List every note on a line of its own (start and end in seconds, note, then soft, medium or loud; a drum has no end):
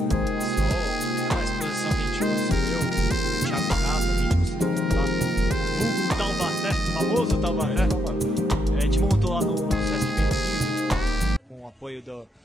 0.00 2.47 C3 medium
0.00 0.09 G#3 medium
0.00 7.27 G#3 medium
0.00 7.27 A#3 medium
0.00 0.10 D#4 medium
0.00 2.21 G4 medium
0.00 0.12 A#4 medium
0.00 2.22 D#5 loud
0.00 7.27 G5 medium
0.09 0.24 G#1 loud
0.09 2.17 G#3 medium
0.09 2.17 D#4 medium
0.09 7.27 F4 medium
0.09 1.33 G#4 loud
0.09 2.18 A#4 medium
0.09 2.18 G5 medium
0.09 kick loud
0.09 closed hi-hat medium
0.09 shaker soft
0.14 2.19 C5 loud
0.27 closed hi-hat soft
0.41 shaker medium
0.57 0.68 G#1 medium
0.57 shaker soft
0.71 kick loud
0.71 closed hi-hat medium
0.71 shaker soft
0.87 closed hi-hat soft
1.01 shaker medium
1.17 closed hi-hat soft
1.17 shaker soft
1.31 1.63 C5 medium
1.31 kick loud
1.31 clap medium
1.31 closed hi-hat medium
1.31 shaker soft
1.47 closed hi-hat soft
1.61 2.24 G#4 loud
1.61 shaker medium
1.77 shaker soft
1.91 kick loud
1.91 closed hi-hat medium
1.91 shaker soft
2.07 closed hi-hat soft
2.20 2.47 G#3 medium
2.20 2.47 D#4 medium
2.20 2.47 G4 medium
2.20 2.48 A#4 medium
2.20 2.51 C5 loud
2.20 2.48 D#5 loud
2.20 shaker medium
2.37 closed hi-hat soft
2.37 shaker soft
2.48 2.64 F1 loud
2.48 7.27 D#3 medium
2.48 4.56 F3 medium
2.48 4.57 C4 medium
2.48 4.57 D#4 medium
2.48 4.58 G4 medium
2.48 4.58 G#4 medium
2.48 2.88 A#4 loud
2.48 kick loud
2.48 closed hi-hat medium
2.48 shaker soft
2.53 4.59 A#4 loud
2.67 closed hi-hat soft
2.81 low conga medium
2.81 shaker medium
2.91 3.12 A#4 loud
2.97 3.08 F1 medium
2.97 shaker soft
3.11 3.47 C5 loud
3.11 kick loud
3.11 closed hi-hat medium
3.11 shaker soft
3.27 closed hi-hat soft
3.41 low conga medium
3.41 shaker medium
3.46 3.52 F5 medium
3.50 3.72 D#5 loud
3.57 closed hi-hat soft
3.57 high conga medium
3.57 shaker soft
3.70 4.26 F1 medium
3.70 4.34 F5 loud
3.70 kick loud
3.70 clap medium
3.70 closed hi-hat medium
3.70 shaker soft
3.87 closed hi-hat soft
4.01 shaker medium
4.18 shaker soft
4.30 4.43 F2 medium
4.30 kick loud
4.30 closed hi-hat medium
4.30 shaker soft
4.47 closed hi-hat soft
4.60 4.87 F3 medium
4.60 4.87 C4 medium
4.60 4.87 D#4 medium
4.60 4.88 G4 medium
4.60 4.88 G#4 medium
4.60 5.53 A#4 medium
4.60 4.88 C5 loud
4.60 high conga medium
4.60 shaker medium
4.77 closed hi-hat soft
4.77 shaker soft
4.89 5.03 F1 loud
4.89 6.97 F3 medium
4.89 6.97 C4 medium
4.89 6.97 D#4 medium
4.89 6.98 G4 medium
4.89 6.98 G#4 medium
4.89 kick loud
4.89 closed hi-hat medium
4.89 shaker soft
4.94 6.99 A#4 loud
5.07 closed hi-hat soft
5.21 low conga medium
5.21 shaker medium
5.37 5.48 F1 medium
5.37 shaker soft
5.51 6.13 C5 loud
5.51 kick loud
5.51 closed hi-hat medium
5.51 shaker soft
5.67 closed hi-hat soft
5.81 low conga medium
5.81 shaker medium
5.97 closed hi-hat soft
5.97 shaker soft
6.11 6.71 D#5 loud
6.11 kick loud
6.11 clap medium
6.11 closed hi-hat medium
6.11 shaker soft
6.27 closed hi-hat soft
6.41 high conga medium
6.41 shaker medium
6.57 shaker soft
6.70 7.14 D#5 loud
6.70 kick loud
6.70 closed hi-hat medium
6.70 shaker soft
6.86 closed hi-hat soft
6.86 high conga medium
7.00 7.27 F3 loud
7.00 7.27 C4 medium
7.00 7.27 D#4 medium
7.00 7.28 G4 medium
7.00 7.28 G#4 medium
7.00 7.28 C5 loud
7.00 shaker medium
7.16 closed hi-hat soft
7.16 high conga medium
7.16 shaker soft
7.28 7.44 G#1 loud
7.28 11.37 C3 medium
7.28 9.36 G#3 loud
7.28 11.37 G#3 medium
7.28 11.37 A#3 medium
7.28 9.37 D#4 medium
7.28 11.37 D#4 medium
7.28 9.37 G4 medium
7.28 9.68 G4 medium
7.28 9.38 A#4 medium
7.28 kick loud
7.28 closed hi-hat medium
7.28 shaker soft
7.33 9.39 C5 loud
7.46 closed hi-hat soft
7.61 low conga medium
7.61 shaker medium
7.77 7.88 G#1 medium
7.77 shaker soft
7.91 kick loud
7.91 closed hi-hat medium
7.91 shaker soft
8.07 closed hi-hat soft
8.21 low conga medium
8.21 shaker medium
8.37 closed hi-hat soft
8.37 high conga medium
8.37 shaker soft
8.51 9.06 G#1 medium
8.51 kick loud
8.51 clap medium
8.51 closed hi-hat medium
8.51 shaker soft
8.67 closed hi-hat soft
8.81 shaker medium
8.97 shaker soft
9.11 9.24 G#2 medium
9.11 kick loud
9.11 closed hi-hat medium
9.11 shaker soft
9.27 closed hi-hat soft
9.39 9.67 G#3 medium
9.39 9.67 D#4 medium
9.39 9.67 G4 medium
9.39 9.68 A#4 medium
9.39 9.68 D#5 loud
9.39 high conga medium
9.39 shaker medium
9.57 closed hi-hat soft
9.57 shaker soft
9.69 9.84 G#1 loud
9.69 11.37 G#3 loud
9.69 11.37 D#4 medium
9.69 10.28 G#4 medium
9.69 11.37 A#4 medium
9.69 11.37 G5 medium
9.69 kick loud
9.69 closed hi-hat medium
9.69 shaker soft
9.73 11.37 C5 loud
9.87 closed hi-hat soft
10.01 low conga medium
10.01 shaker medium
10.17 10.28 G#1 medium
10.17 closed hi-hat soft
10.17 shaker soft
10.31 10.87 G#4 loud
10.31 kick loud
10.31 closed hi-hat medium
10.31 shaker soft
10.47 closed hi-hat soft
10.60 low conga medium
10.60 shaker medium
10.77 closed hi-hat soft
10.77 shaker soft
10.91 11.23 D#1 loud
10.91 11.37 G4 loud
10.91 kick loud
10.91 clap medium
10.91 closed hi-hat medium
10.91 shaker soft
11.07 closed hi-hat soft
11.21 11.37 G#1 medium
11.21 high conga medium
11.21 shaker medium